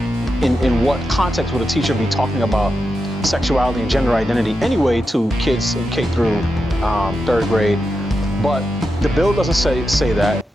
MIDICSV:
0, 0, Header, 1, 4, 480
1, 0, Start_track
1, 0, Tempo, 700117
1, 761, Time_signature, 4, 2, 24, 8
1, 7137, End_track
2, 0, Start_track
2, 0, Title_t, "Distorted electric guitar"
2, 0, Program_c, 0, 30
2, 0, Note_on_c, 0, 46, 85
2, 0, Note_on_c, 0, 58, 89
2, 179, Note_off_c, 0, 46, 0
2, 181, Note_off_c, 0, 58, 0
2, 187, Note_on_c, 0, 47, 95
2, 192, Note_on_c, 0, 59, 112
2, 275, Note_off_c, 0, 47, 0
2, 278, Note_off_c, 0, 59, 0
2, 278, Note_on_c, 0, 40, 74
2, 415, Note_off_c, 0, 40, 0
2, 423, Note_on_c, 0, 40, 102
2, 429, Note_on_c, 0, 52, 95
2, 751, Note_off_c, 0, 40, 0
2, 754, Note_off_c, 0, 52, 0
2, 759, Note_on_c, 0, 40, 87
2, 762, Note_on_c, 0, 52, 97
2, 1236, Note_off_c, 0, 40, 0
2, 1237, Note_off_c, 0, 52, 0
2, 1240, Note_on_c, 0, 43, 92
2, 1246, Note_on_c, 0, 55, 103
2, 2197, Note_off_c, 0, 43, 0
2, 2200, Note_off_c, 0, 55, 0
2, 2202, Note_on_c, 0, 40, 83
2, 2346, Note_on_c, 0, 47, 103
2, 2349, Note_off_c, 0, 40, 0
2, 2352, Note_on_c, 0, 59, 105
2, 2677, Note_off_c, 0, 47, 0
2, 2680, Note_off_c, 0, 59, 0
2, 2681, Note_on_c, 0, 45, 86
2, 2685, Note_on_c, 0, 57, 98
2, 3157, Note_off_c, 0, 45, 0
2, 3159, Note_off_c, 0, 57, 0
2, 3160, Note_on_c, 0, 40, 75
2, 3396, Note_off_c, 0, 40, 0
2, 3641, Note_on_c, 0, 46, 88
2, 3646, Note_on_c, 0, 58, 100
2, 4021, Note_off_c, 0, 46, 0
2, 4024, Note_on_c, 0, 47, 92
2, 4025, Note_off_c, 0, 58, 0
2, 4031, Note_on_c, 0, 59, 96
2, 4116, Note_off_c, 0, 47, 0
2, 4119, Note_off_c, 0, 59, 0
2, 4129, Note_on_c, 0, 40, 73
2, 4266, Note_off_c, 0, 40, 0
2, 4274, Note_on_c, 0, 40, 86
2, 4279, Note_on_c, 0, 52, 107
2, 4594, Note_off_c, 0, 40, 0
2, 4600, Note_off_c, 0, 52, 0
2, 4602, Note_on_c, 0, 40, 91
2, 4608, Note_on_c, 0, 52, 106
2, 5075, Note_off_c, 0, 40, 0
2, 5078, Note_on_c, 0, 43, 91
2, 5080, Note_off_c, 0, 52, 0
2, 5082, Note_on_c, 0, 55, 92
2, 6034, Note_off_c, 0, 43, 0
2, 6036, Note_off_c, 0, 55, 0
2, 6038, Note_on_c, 0, 40, 76
2, 6177, Note_on_c, 0, 47, 94
2, 6184, Note_on_c, 0, 59, 100
2, 6185, Note_off_c, 0, 40, 0
2, 6507, Note_off_c, 0, 47, 0
2, 6513, Note_off_c, 0, 59, 0
2, 6515, Note_on_c, 0, 47, 100
2, 6523, Note_on_c, 0, 59, 89
2, 6800, Note_off_c, 0, 47, 0
2, 6804, Note_off_c, 0, 59, 0
2, 6805, Note_on_c, 0, 50, 75
2, 6813, Note_on_c, 0, 62, 98
2, 6896, Note_off_c, 0, 50, 0
2, 6901, Note_off_c, 0, 62, 0
2, 6901, Note_on_c, 0, 40, 81
2, 6906, Note_on_c, 0, 52, 101
2, 6992, Note_off_c, 0, 40, 0
2, 6994, Note_off_c, 0, 52, 0
2, 6996, Note_on_c, 0, 43, 86
2, 7003, Note_on_c, 0, 55, 107
2, 7137, Note_off_c, 0, 43, 0
2, 7137, Note_off_c, 0, 55, 0
2, 7137, End_track
3, 0, Start_track
3, 0, Title_t, "Fingered electric bass"
3, 0, Program_c, 1, 33
3, 0, Note_on_c, 1, 34, 93
3, 160, Note_off_c, 1, 34, 0
3, 190, Note_on_c, 1, 35, 93
3, 276, Note_off_c, 1, 35, 0
3, 283, Note_on_c, 1, 28, 75
3, 417, Note_off_c, 1, 28, 0
3, 433, Note_on_c, 1, 28, 85
3, 742, Note_off_c, 1, 28, 0
3, 764, Note_on_c, 1, 28, 89
3, 1217, Note_off_c, 1, 28, 0
3, 1252, Note_on_c, 1, 31, 93
3, 2182, Note_off_c, 1, 31, 0
3, 2213, Note_on_c, 1, 28, 80
3, 2345, Note_off_c, 1, 28, 0
3, 2354, Note_on_c, 1, 35, 96
3, 2663, Note_off_c, 1, 35, 0
3, 2688, Note_on_c, 1, 33, 94
3, 3139, Note_off_c, 1, 33, 0
3, 3164, Note_on_c, 1, 28, 77
3, 3435, Note_off_c, 1, 28, 0
3, 3643, Note_on_c, 1, 34, 93
3, 4002, Note_off_c, 1, 34, 0
3, 4028, Note_on_c, 1, 35, 85
3, 4117, Note_off_c, 1, 35, 0
3, 4126, Note_on_c, 1, 28, 82
3, 4261, Note_off_c, 1, 28, 0
3, 4270, Note_on_c, 1, 28, 90
3, 4581, Note_off_c, 1, 28, 0
3, 4602, Note_on_c, 1, 28, 97
3, 5055, Note_off_c, 1, 28, 0
3, 5081, Note_on_c, 1, 31, 88
3, 6013, Note_off_c, 1, 31, 0
3, 6045, Note_on_c, 1, 28, 78
3, 6179, Note_off_c, 1, 28, 0
3, 6187, Note_on_c, 1, 35, 98
3, 6497, Note_off_c, 1, 35, 0
3, 6525, Note_on_c, 1, 35, 97
3, 6793, Note_off_c, 1, 35, 0
3, 6810, Note_on_c, 1, 38, 92
3, 6898, Note_off_c, 1, 38, 0
3, 6906, Note_on_c, 1, 28, 89
3, 6991, Note_off_c, 1, 28, 0
3, 6995, Note_on_c, 1, 31, 105
3, 7137, Note_off_c, 1, 31, 0
3, 7137, End_track
4, 0, Start_track
4, 0, Title_t, "Drums"
4, 96, Note_on_c, 9, 46, 60
4, 165, Note_off_c, 9, 46, 0
4, 188, Note_on_c, 9, 36, 91
4, 257, Note_off_c, 9, 36, 0
4, 282, Note_on_c, 9, 46, 86
4, 293, Note_on_c, 9, 38, 118
4, 351, Note_off_c, 9, 46, 0
4, 362, Note_off_c, 9, 38, 0
4, 430, Note_on_c, 9, 36, 111
4, 498, Note_off_c, 9, 36, 0
4, 579, Note_on_c, 9, 46, 62
4, 648, Note_off_c, 9, 46, 0
4, 764, Note_on_c, 9, 36, 91
4, 766, Note_on_c, 9, 46, 73
4, 832, Note_off_c, 9, 36, 0
4, 834, Note_off_c, 9, 46, 0
4, 1059, Note_on_c, 9, 46, 64
4, 1128, Note_off_c, 9, 46, 0
4, 1246, Note_on_c, 9, 46, 70
4, 1257, Note_on_c, 9, 38, 105
4, 1314, Note_off_c, 9, 46, 0
4, 1325, Note_off_c, 9, 38, 0
4, 1536, Note_on_c, 9, 46, 49
4, 1605, Note_off_c, 9, 46, 0
4, 1727, Note_on_c, 9, 36, 107
4, 1731, Note_on_c, 9, 46, 69
4, 1796, Note_off_c, 9, 36, 0
4, 1800, Note_off_c, 9, 46, 0
4, 2021, Note_on_c, 9, 46, 58
4, 2090, Note_off_c, 9, 46, 0
4, 2209, Note_on_c, 9, 46, 80
4, 2220, Note_on_c, 9, 38, 126
4, 2278, Note_off_c, 9, 46, 0
4, 2289, Note_off_c, 9, 38, 0
4, 2353, Note_on_c, 9, 36, 111
4, 2421, Note_off_c, 9, 36, 0
4, 2502, Note_on_c, 9, 46, 55
4, 2571, Note_off_c, 9, 46, 0
4, 2684, Note_on_c, 9, 46, 71
4, 2685, Note_on_c, 9, 36, 96
4, 2753, Note_off_c, 9, 36, 0
4, 2753, Note_off_c, 9, 46, 0
4, 2974, Note_on_c, 9, 46, 66
4, 3043, Note_off_c, 9, 46, 0
4, 3162, Note_on_c, 9, 46, 77
4, 3173, Note_on_c, 9, 38, 100
4, 3231, Note_off_c, 9, 46, 0
4, 3242, Note_off_c, 9, 38, 0
4, 3451, Note_on_c, 9, 46, 54
4, 3519, Note_off_c, 9, 46, 0
4, 3638, Note_on_c, 9, 46, 80
4, 3640, Note_on_c, 9, 36, 97
4, 3706, Note_off_c, 9, 46, 0
4, 3709, Note_off_c, 9, 36, 0
4, 3928, Note_on_c, 9, 46, 64
4, 3997, Note_off_c, 9, 46, 0
4, 4129, Note_on_c, 9, 38, 67
4, 4198, Note_off_c, 9, 38, 0
4, 4409, Note_on_c, 9, 45, 87
4, 4478, Note_off_c, 9, 45, 0
4, 4504, Note_on_c, 9, 43, 90
4, 4573, Note_off_c, 9, 43, 0
4, 4595, Note_on_c, 9, 46, 74
4, 4600, Note_on_c, 9, 36, 103
4, 4664, Note_off_c, 9, 46, 0
4, 4668, Note_off_c, 9, 36, 0
4, 4892, Note_on_c, 9, 46, 61
4, 4961, Note_off_c, 9, 46, 0
4, 5075, Note_on_c, 9, 46, 72
4, 5086, Note_on_c, 9, 38, 94
4, 5143, Note_off_c, 9, 46, 0
4, 5154, Note_off_c, 9, 38, 0
4, 5371, Note_on_c, 9, 46, 53
4, 5440, Note_off_c, 9, 46, 0
4, 5558, Note_on_c, 9, 46, 68
4, 5559, Note_on_c, 9, 36, 110
4, 5627, Note_off_c, 9, 46, 0
4, 5628, Note_off_c, 9, 36, 0
4, 5850, Note_on_c, 9, 46, 58
4, 5919, Note_off_c, 9, 46, 0
4, 6039, Note_on_c, 9, 46, 78
4, 6050, Note_on_c, 9, 38, 119
4, 6107, Note_off_c, 9, 46, 0
4, 6118, Note_off_c, 9, 38, 0
4, 6185, Note_on_c, 9, 36, 107
4, 6253, Note_off_c, 9, 36, 0
4, 6333, Note_on_c, 9, 46, 57
4, 6401, Note_off_c, 9, 46, 0
4, 6521, Note_on_c, 9, 36, 105
4, 6523, Note_on_c, 9, 46, 64
4, 6589, Note_off_c, 9, 36, 0
4, 6592, Note_off_c, 9, 46, 0
4, 6810, Note_on_c, 9, 36, 116
4, 6813, Note_on_c, 9, 46, 59
4, 6878, Note_off_c, 9, 36, 0
4, 6881, Note_off_c, 9, 46, 0
4, 6999, Note_on_c, 9, 46, 68
4, 7010, Note_on_c, 9, 38, 97
4, 7068, Note_off_c, 9, 46, 0
4, 7079, Note_off_c, 9, 38, 0
4, 7137, End_track
0, 0, End_of_file